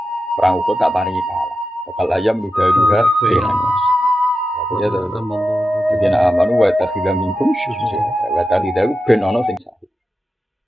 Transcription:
flute
Already playing: A#5
2.53 D#6
3.43 B5
4.35 A#5
5.30 D#5
6.80 A#5
7.35 G#5
8.67 F#5

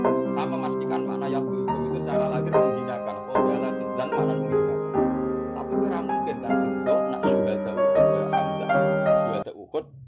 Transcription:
upright piano
0.04 C3 E4 C5
0.25 G3
0.45 C3
0.64 G3
0.84 C3
1.06 G3
1.25 C3
1.47 G3
1.67 D#2 A#5
1.90 D#3
2.12 G3 D#5
2.33 D#3
2.53 G#2 G4 C5 D#5
3.35 G3 G#3 C4 D#4 G4 C5
4.12 A#4
4.16 D#3 G#3 C4
4.52 G#4
4.94 D#2 C4 D#4 G4
5.72 G3 G#3 C4
6.09 G#5
6.48 G3 G#3 C4 F5
6.86 D#5
7.23 G2 C#4 D#4 A#4
7.77 C#5
7.95 D#3 G3 C#4 D#5
8.33 G5
8.69 G3 F5
8.74 D#3 C#4
9.06 D#5

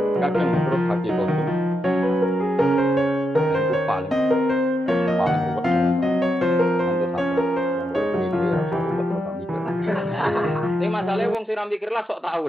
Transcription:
grand piano
Already playing: G#3 D4 B4
0.16 F#3
0.34 F3 F4 A#4
0.53 D#3
0.72 F3
1.09 F#3 D#4
1.28 D#3
1.47 F3
1.84 F#3 C#4 C#5
2.03 B4
2.22 A#4
2.40 G#4
2.59 C#3 C#4 A#4
2.78 C5
2.97 C#5
3.35 D#3 A#4
3.54 C5
3.73 C#5
4.11 C4 D#5
4.30 A#4
4.49 C5
4.88 F3 A#3 C#5
5.08 D#5
5.26 D#3 F#5
5.64 F3 C4 F5
6.02 F#3 D#5
6.22 C#5
6.41 F3 C5
6.59 A#4
6.79 C5
7.18 C#4 C#5
7.37 A#4
7.56 C5
7.95 G#3 D#4 C#5
8.14 F#3
8.32 F3 F4
8.53 D#3
8.72 E3 G4
8.90 F3
9.10 G3
9.49 E3
9.67 F3
9.87 G3
10.25 G#3 F4
10.44 D#3
10.63 F3
11.01 F#3
11.20 G#3

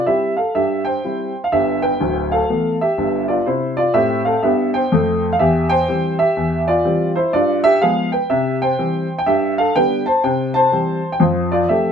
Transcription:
upright piano
0.06 G3 C4 E4 G4 E5
0.37 A4 F5
0.55 G2 G4 E5
0.85 C5 G5
1.05 G3 C4 E4
1.44 F5
1.52 G1 G2 G4 E5
1.82 B4 G5
2.00 D1 D2
2.32 A4 F5
2.50 E3 A3 B3
2.81 G4 E5
2.98 G1 G2
3.28 F4 D5
3.46 C3 E4 C5
3.77 F4 D5
3.94 A2 C4 G4 E5
4.25 A4 F5
4.43 G2 B3 G4 E5
4.74 C5 G5
4.92 F2 A3
5.33 F5
5.39 E2 G4 E5
5.69 C5 G5
5.88 E3 G3 C4
6.19 G4 E5
6.37 E2
6.68 F4 D5
6.84 E3 G3 C4
7.16 E4 C5
7.33 G2 F4 D5
7.64 G4 E5
7.82 F3 G#3 B3 G#4 F5
8.12 B4 G5
8.30 C3 G4 E5
8.62 C5 G5
8.79 E3 G3 C4
9.18 G5
9.26 G2 G4 E5
9.58 A4 F5
9.76 D3 G3 B3 B4 G5
10.06 C5 A5
10.24 C3 C5 G5
10.54 C5 A5
10.72 E3 G3 C4
11.12 G5
11.19 F2 F4 C5
11.52 F4 D5
11.69 F3 A3 C4 G4 E5

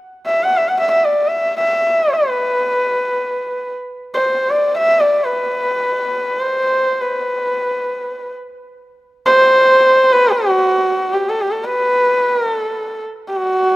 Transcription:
sarangi
0.26 E5
0.43 F#5
0.57 E5
0.68 F#5
0.80 E5
0.91 E5
1.05 D5
1.27 E5
1.57 E5
2.13 B4
4.14 C5
4.50 D5
4.78 E5
5.00 D5
5.25 B4
6.40 C5
7.01 B4
9.26 C5
10.12 B4
10.32 F#4
11.13 G4
11.29 A4
11.41 G4
11.51 A4
11.65 B4
12.35 A#4
12.51 A4
13.28 G4
13.36 F#4

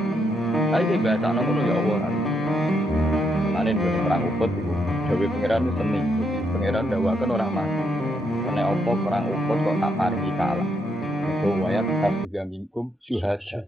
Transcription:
cello
Already playing: G3
0.13 A3
0.33 A#2
0.54 D#3
0.75 F3
0.98 A3
1.18 A#2
1.42 D3
1.63 F3
1.84 G3
2.04 A#2
2.25 D3
2.47 D#3
2.69 G3
2.91 D#2
3.13 D#3
3.35 G3
3.56 A3
3.77 F3
3.98 D3
4.20 A#2
4.42 G2
4.65 F2
4.87 D3
5.10 A#3
5.33 C4
5.54 F2
5.77 D3
6.00 A3
6.22 C4
6.44 F2
6.68 C3
6.89 A3
7.12 A#3
7.33 G3
7.56 D#3
7.78 D3
8.00 C3
8.23 A#2
8.48 D3
8.71 F3
8.92 G3
9.12 A#2
9.33 D3
9.53 D#3
9.75 G3
9.96 A#2
10.17 D3
10.39 F3
10.60 G3
10.82 A#2
11.02 D3
11.23 D#3
11.44 G3
11.66 A#2
11.88 D#3
12.09 G3

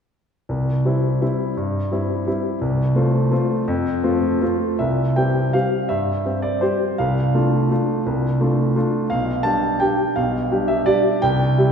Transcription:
grand piano
0.49 C2
0.85 G3 C4 E4
1.21 G3 C4 E4
1.57 G2
1.91 G3 C4 E4
2.27 G3 C4 E4
2.61 C2
2.95 A3 C4 F4
3.31 A3 C4 F4
3.68 F2
4.03 A3 C4 F4
4.42 A3 C4 F4
4.79 C2 E5
5.16 G3 C4 G4 G5
5.53 G3 C4 G4 F5
5.89 G2 E5
6.25 G3 C4 G4
6.42 D5
6.61 G3 C4 G4 C5
6.98 C2 F5
7.35 A3 D4 F4
7.71 A3 D4 F4
8.06 C2
8.41 A3 D4 F4
8.76 A3 D4 F4
9.10 B1 F5
9.43 G3 D4 G4 A5
9.80 G3 D4 G4 G5
10.16 B1 F5
10.51 G3 D4 G4
10.68 E5
10.86 G3 D4 G4 D5
11.22 C2 G5
11.58 G3 E4 G4

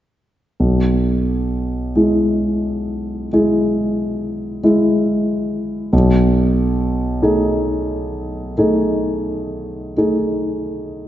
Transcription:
grand piano
0.60 B1
1.96 G#3 E4 G#4
3.33 G#3 E4 G#4
4.64 G#3 E4 G#4
5.93 B1
7.22 A3 D#4 G#4
8.58 A3 D#4 G#4
9.97 A3 D#4 G#4

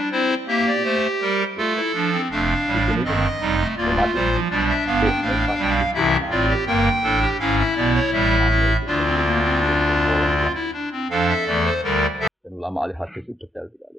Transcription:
pipe organ
0.12 C4 E4 C5
0.48 A#3 G4 E5
0.67 D5
0.84 A3 C5
1.21 G3 A#4
1.57 A3 F4 A4
1.76 E4
1.94 F3 D4
2.12 C4
2.31 F1 F2 A3 D4 F5
2.67 A1 A2 G3
2.86 F3
3.04 G1 G2 D#3 C4 D#5
3.40 F1 F2 G3 D#4
3.59 A3
3.77 D1 D2 A#3 F4 D5
3.95 A3
4.14 A#1 A#2 G3 C5
4.32 F3
4.50 B1 B2 G3 D4 D5
4.69 E5
4.87 G1 G2 B3 F5
5.04 G5
5.22 A1 A2 A3 F5
5.30 G5
5.38 F5
5.46 G5
5.54 G3 F5
5.58 B1 B2 G5
5.69 F5
5.94 C2 C3 E3 E4 E5
6.30 A1 A2 C4 F4 D5
6.48 G4
6.66 G1 G2 A#3 A#4 G5
7.03 A1 A2 D4 A4
7.21 G4
7.40 G#1 G#2 C#4 E4 F5
7.58 E5
7.76 B1 B2 B3 D5
7.94 C#5
8.12 A1 A2 G3 E5
8.50 E4
8.87 D2 D3 D4 F4 D5
9.05 C4
9.24 A#3
9.43 C4
9.61 D4
10.36 F4
10.54 E4
10.73 D4
10.92 C4
11.10 F2 F3 D4 A4 F5
11.29 E5
11.47 E2 E3 A3 D5
11.65 C5
11.84 D2 D3 G3 A#4 D5
12.20 C2 C3 F3 A4 E5

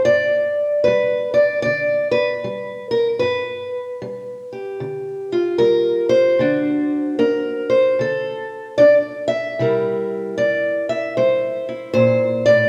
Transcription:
steel-string acoustic guitar
0.05 G2 D5
0.84 G3 B4
1.34 D5
1.62 D3 D5
2.11 B4
2.44 G3
2.91 A#4
3.19 G2 B4
4.02 G3
4.53 G4
4.80 D3
5.32 F4
5.58 G3 A#4
6.09 C5
6.39 D3 D4 F#4
7.19 D4 A#4
7.70 C5
7.99 D3 A4
8.78 D4 D5
9.28 E5
9.59 C3 G3 E4 A#4
10.38 G3 D5
10.89 E5
11.17 G3 C5
11.69 E4
11.94 A#2 C5
12.46 A2 D5

